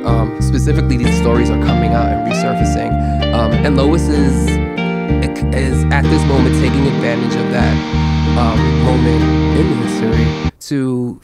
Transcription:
0.08 C2 D#4 G4 A#4
0.40 C2
0.71 D#4 G4 A#4
1.03 D2 D3 F3 G3 A#3 D4 G4 A#4
1.34 D3 F3 G3 A#3 D4 G4
1.67 D3 F3 G3 A#3 D4 G4 F5
1.96 F3 A#3 D4 G4
2.27 F3 A#3 D4 G4
2.31 F5
2.59 D2 F3 A#3 D4 G4
2.91 D2
3.19 F3 A#3 D4 G4 D5
3.51 D2 D3 F3 G3 A#3 D4 G4 A#4
3.82 D3 F3 G3 A#3 D4 G4
4.13 D3 F3 G3 A#3 D4 G4
4.47 F3 A#3 D4 G4 A4
4.76 F3 A#3 D4 G4 A#4
5.08 D2 F3 A#3 D4 G4
5.42 D2
5.70 D#2 A#3 D#4 G4 A#4
6.03 C3 D#3 G3 A#3 D#4 G4 A#4
6.36 C3 D#3 A#3 D#4 G4 A#4
6.66 C3 D#3 A#3 D#4 G4 A#4
6.98 A#3 D#4 G4 A#4
7.30 A#3 D#4 G4 A#4
7.60 D#2 G3 A#3 D#4 G4 A#4
7.64 D#3
7.93 D#2 D#3 G3 A#3 G4 A#4
8.25 A#3 D#4 G4 A#4
8.55 D#2 C3 D#3 G3 A#3 D#4 G4 A#4
8.87 C3 D#3 A#3 D#4 G4 A#4
9.20 C3 D#3 A#3 D#4 G4 A#4
9.52 A#3 D#4 G4 A#4
9.82 A#3 D#4 G4 A#4
10.13 D#2 D#3 G3 G4 A#4
10.17 A#3 D#4
10.44 E2 D#3 G3 A#3

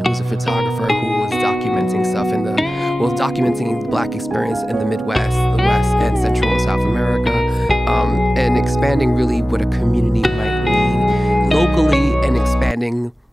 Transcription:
0.06 B2 F#4
0.48 B3 A#4
0.90 D#4 G#4
1.32 B3 F#4
1.75 F#3
2.18 B3
2.58 C#3 F4
3.03 B3
3.45 G#3
3.88 B3
3.94 D#4
4.31 G#3 G#5
4.51 F5
4.73 B3 C#5
5.15 B1 B2 F#4
5.58 F#3 G#4
6.00 D#4
6.21 F#4
6.42 F#3 B4
7.27 A#4
7.69 B1 B2 G#4
8.12 F#3
8.55 B3
8.96 D#4
10.23 B1 B2 D#3 F#3 B3 D#4 F#4 G#4
10.65 F#3 G#4
11.08 F#3 G#3 B3 D#4 G#4
11.51 B2 D#3 F#3 B3 D#4 G#4 D#5
11.93 C#5
12.35 F#3 B3 D#4 G#4

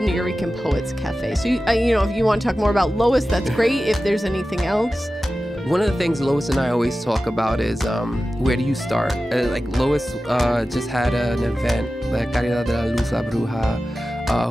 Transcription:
0.06 F2 A2 F3 G3 C4 F4 A4, kick
0.11 C5
0.39 A#1
0.58 C5
0.71 C2 C3 G3 C4 E4 C5, kick
1.07 D5
1.19 A1
1.31 F5
1.36 G1 C3 G3 C4 E4 C5 E5, kick
1.68 C2 C4 E4 C5
2.00 G3 C4 E4 C5, kick
2.17 C3
2.32 C2 C4 E4 C5
2.49 D2
2.64 C3 G3 C4 E4 C5, kick
2.81 C2
2.98 A#1
3.14 C2
3.28 D2 D3 F3 D4 E4 A4 C5, kick, crash
3.62 D5
3.93 F3 D4 E4 A4, kick, clap
4.27 D2 D4 A4 C5
4.58 D5 F5, kick, clap
4.91 E2 C5 D5
5.23 D2 F3 D4 E4 A4 C5, kick, clap
5.54 A1 D4 E4 A#4
5.87 A#1 A#2 D3 F3 A#3 F4 D5, kick
6.20 F5
6.51 F3 A#3 F4 A4, kick, clap
6.83 A#1 F3 A#3 F4 A4 D5
7.16 F5, kick, clap
7.48 C2 D5
7.80 A#1 F3 A#3 F4 A4, kick, clap
8.12 G1 F3 A#3 F4 A4
8.44 A1 A2 F3 G3 C4 F4 A4 C5, kick
8.78 D5 F5, tambourine
9.10 G3 C4 F4 A4, kick, clap
9.22 E5
9.43 A1 G3 C4 F4 A4 C5 D5, tambourine
9.75 C5 D5, kick, clap
10.07 A#1 C5, tambourine
10.25 A#4
10.40 A1 G3 C4 F4 A4, kick, clap
10.71 A#1 G3 C4 F4 G4 A4, tambourine
11.05 C2 C3 G3 C4 D4 G4 D5, kick
11.37 D5, tambourine
11.57 C5
11.69 G3 C4 D4 G4, kick, clap
12.02 C2 C4 D4 G4 C5, tambourine
12.21 D5
12.34 D5, kick, clap
12.66 D2 C5 D5, tambourine
12.98 C2 G3 C4 D4 G4, kick, clap
13.31 C2 C4 D4 G4, tambourine
13.63 D2 D3 F3 D4 A4 C5, kick
13.95 D5 F5, tambourine
14.28 F3 D4 A4, kick, clap

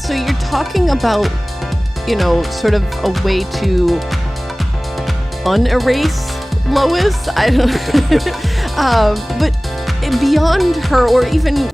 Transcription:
Already playing: A5
0.04 C2 C4 F4 G4 B4 D5 F5, open hi-hat
0.18 closed hi-hat
0.28 kick, clap, closed hi-hat
0.42 C2 C4 F4 G4 B4 D5 F5
0.52 open hi-hat
0.66 closed hi-hat, high woodblock
0.76 kick, closed hi-hat
0.90 C2 C4 F4 G4 B4 D5 F5
1.00 open hi-hat
1.14 closed hi-hat
1.24 C2 C4 F4 G4 B4 D5 F5, kick, clap, closed hi-hat
1.48 open hi-hat
1.62 C2 C4 F4 G4 B4 D5 F5, closed hi-hat
1.72 kick, closed hi-hat
1.86 closed hi-hat
1.96 C2 C4 F4 G4 A4 C5 E5, open hi-hat
2.10 closed hi-hat
2.20 kick, clap, closed hi-hat
2.34 C2 C4 F4 G4 A4 C5 E5
2.44 clap, open hi-hat
2.58 closed hi-hat
2.68 kick, closed hi-hat
2.82 C2 C4 F4 G4 A4 C5 E5
2.92 open hi-hat, high woodblock
3.06 closed hi-hat
3.16 C2 C4 F4 G4 A4 C5 E5, kick, clap, closed hi-hat
3.30 high woodblock
3.40 open hi-hat
3.54 C2 C4 F4 G4 A4 C5 E5, closed hi-hat
3.64 kick, closed hi-hat
3.78 closed hi-hat
3.88 C2 C4 F4 A4 C5 D5 E5, open hi-hat
4.02 closed hi-hat
4.12 kick, clap, closed hi-hat
4.26 C2 C4 F4 A4 C5 D5 E5
4.36 open hi-hat
4.50 closed hi-hat, high woodblock
4.60 kick, clap, closed hi-hat
4.74 C2 C4 F4 A4 C5 D5 E5
4.84 open hi-hat
4.98 C2 C4 F4 A4 C5 D5 E5, closed hi-hat
5.08 kick, clap, closed hi-hat
5.22 C2 C4 F4 A4 C5 D5 F5
5.32 C2 F4 A4 C5 D5 E5, open hi-hat
5.46 closed hi-hat
5.56 A5, kick, closed hi-hat, tambourine
5.70 closed hi-hat
5.80 C2 C4 G4 A4 C5 D5 E5, open hi-hat, tambourine
5.94 closed hi-hat, tambourine
6.04 kick, clap, closed hi-hat, tambourine
6.18 C2 C4 G4 A4 C5 D5 E5
6.28 clap, open hi-hat, tambourine
6.42 closed hi-hat, tambourine
6.51 kick, closed hi-hat, tambourine
6.66 C2 C4 G4 A4 C5 D5 E5
6.76 open hi-hat, tambourine, high woodblock
6.90 closed hi-hat, tambourine
7.00 C2 C4 F4 G4 B4 D5 F5, kick, clap, closed hi-hat
7.14 high woodblock
7.24 open hi-hat, tambourine
7.38 C2 C4 F4 G4 B4 D5 F5, closed hi-hat, tambourine
7.48 kick, closed hi-hat, tambourine
7.62 closed hi-hat
7.72 C2 C4 F4 G4 B4 D5 F5, open hi-hat, tambourine
7.86 closed hi-hat, tambourine
7.96 kick, clap, closed hi-hat
8.10 C2 C4 F4 G4 B4 D5 F5
8.19 open hi-hat, tambourine
8.34 closed hi-hat, tambourine, high woodblock
8.44 kick, closed hi-hat, tambourine
8.58 C2 C4 F4 G4 B4 D5 F5
8.67 open hi-hat, tambourine
8.81 closed hi-hat, tambourine
8.92 C2 C4 F4 G4 B4 D5 F5, kick, clap, closed hi-hat
9.16 open hi-hat, tambourine
9.29 C2 C4 F4 G4 B4 D5 F5, closed hi-hat, tambourine
9.40 kick, closed hi-hat, tambourine
9.54 closed hi-hat
9.64 C2 C4 F4 G4 A4 C5 E5, open hi-hat, tambourine
9.78 closed hi-hat, tambourine
9.88 kick, clap, closed hi-hat
10.02 C2 C4 F4 G4 A4 C5 E5
10.12 clap, open hi-hat, tambourine
10.26 closed hi-hat, tambourine
10.36 kick, closed hi-hat
10.50 C2 C4 F4 G4 A4 C5 E5
10.60 open hi-hat, tambourine, high woodblock
10.74 closed hi-hat, tambourine
10.84 C2 C4 F4 G4 A4 C5 E5, kick, clap, closed hi-hat, tambourine
10.98 high woodblock
11.08 open hi-hat, tambourine
11.21 C2 C4 F4 G4 A4 C5 E5, closed hi-hat, tambourine
11.32 kick, closed hi-hat, tambourine
11.46 closed hi-hat
11.56 C2 C4 F4 A4 C5 D5 E5, open hi-hat, tambourine

